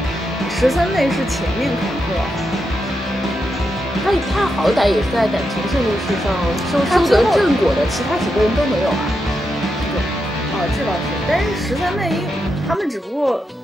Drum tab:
CC |xxxxxxxx|xxxxxxxx|xxxxxxxx|xxxxxx--|
SD |--o---o-|--o---o-|--o---o-|--o---oo|
T1 |--------|--------|--------|--------|
T2 |--------|--------|--------|--------|
FT |--------|--------|--------|--------|
BD |o--oo--o|o--oo--o|---oo--o|o--oo---|

CC |xxxxxxxx|xxxxxxxx|xxxxxxxx|--------|
SD |--o---o-|--o---o-|--o---o-|o-------|
T1 |--------|--------|--------|--oo----|
T2 |--------|--------|--------|----o---|
FT |--------|--------|--------|------oo|
BD |o--oo--o|o--oo--o|o--oo--o|o---o---|

CC |x-x-x-x-|
SD |----o---|
T1 |--------|
T2 |--------|
FT |--------|
BD |o-----o-|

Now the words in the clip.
十三妹是前面坎坷，但他好歹也在感情线路是上修修得正果的，其他几个人都没有啊。对，啊，这倒是。但是十三妹，因为他们只不过